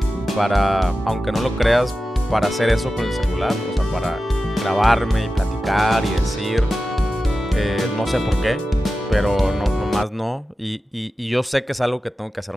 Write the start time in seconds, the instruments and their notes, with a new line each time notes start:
Already playing: tine electric piano A2 A3 C#4 E4 G4, alto saxophone E4, analog synth pad G4 E5 A5 C#6
0.01 tine electric piano A3 C#4 E4 F#4, kick, closed hi-hat
0.15 fm bass B1
0.28 tine electric piano A3 C#4 E4 G4, snare, closed hi-hat
0.55 fm bass A1, tine electric piano A3 C#4 E4 G4, kick, closed hi-hat
0.82 fm bass B1, tine electric piano A3 C#4 E4 G4, kick, closed hi-hat
1.09 fm bass A1, tine electric piano A3 C#4 E4 G4, closed hi-hat
1.36 fm bass A1, tine electric piano A3 C#4 E4 A4, snare, closed hi-hat
1.62 fm bass A1, tine electric piano A2 D4, analog synth pad F#4 D5 B5, alto saxophone F#4, kick, open hi-hat
1.89 closed hi-hat
2.16 tine electric piano B3 D4 F#4 B4, kick, closed hi-hat
2.30 fm bass B1
2.42 tine electric piano B3 D4 F#4 A4, alto saxophone A4, snare, closed hi-hat
2.70 fm bass A1, tine electric piano B3 D4 F#4 A4, kick, closed hi-hat
2.96 fm bass A1, tine electric piano B3 D4 F#4 B4, alto saxophone B4, closed hi-hat
3.23 fm bass B1, tine electric piano B3 D4 F#4 A4, alto saxophone A4, kick, closed hi-hat
3.50 fm bass A2, tine electric piano B3 D4 F#4 B4, snare, closed hi-hat
3.76 fm bass A1, tine electric piano A2 C#4 E4 G4 A4, analog synth pad G4 E5 C#6, alto saxophone G4, kick, open hi-hat
3.90 fm bass G#1
4.04 fm bass A1, closed hi-hat
4.29 tine electric piano C#4 E4 G4 A4, kick, closed hi-hat
4.44 fm bass A1
4.56 tine electric piano C#4 E4 G4 A4, snare, closed hi-hat
4.83 fm bass B1, tine electric piano C#4 E4 G4 A4, kick, closed hi-hat
5.10 fm bass A1, tine electric piano C#4 E4 G4 A4, kick, closed hi-hat
5.36 fm bass B1, tine electric piano C#4 E4 G4 A4, kick, closed hi-hat
5.63 fm bass A1, tine electric piano C#4 E4 G4 A4, snare
5.78 snare
5.90 fm bass A#1, tine electric piano C#4 E4 G4 A4, snare
6.04 snare
6.17 fm bass B1, tine electric piano B2 D4 F#4 A4 B4, analog synth pad A4 F#5 B5 D6, kick, crash
6.44 tine electric piano D4 F#4 A4 B4, closed hi-hat
6.58 fm bass A1, kick
6.71 tine electric piano D4 F#4 D5, alto saxophone F#4, snare, closed hi-hat, tambourine
6.98 fm bass A1, tine electric piano D4 F#4 A4 B4, kick, closed hi-hat
7.12 closed hi-hat
7.25 fm bass B1, analog polysynth F#3 D4 A4, tine electric piano D4 F#4 A4 C#5, alto saxophone E4, kick, closed hi-hat
7.52 fm bass B1, tine electric piano D4 F#4 A4 B4, alto saxophone D4, kick, closed hi-hat
7.78 fm bass B2, tine electric piano D4 F#4 A4 B4, alto saxophone D4, snare, closed hi-hat, tambourine
8.05 fm bass B1, tine electric piano D4 F#4 A4 D5, alto saxophone E4, open hi-hat
8.19 fm bass A#1, closed hi-hat
8.32 fm bass B1, tine electric piano B2 D4 F#4 A4 B4, kick, closed hi-hat
8.58 tine electric piano D4 F#4 A4 B4, closed hi-hat
8.72 fm bass D2, kick
8.85 tine electric piano D4 F#4 A4 B4, alto saxophone D4, snare, closed hi-hat, tambourine
9.12 fm bass B1, tine electric piano D4 F#4 A4 B4, alto saxophone D4, kick, closed hi-hat
9.26 closed hi-hat
9.39 fm bass D2, tine electric piano D4 F#4 A4 B4, alto saxophone D4, kick, closed hi-hat
9.66 fm bass B1, tine electric piano D4 F#4 A4 D5, alto saxophone F#4, kick, closed hi-hat
9.92 fm bass B1, tine electric piano D4 F#4 A4 B4, snare, closed hi-hat, tambourine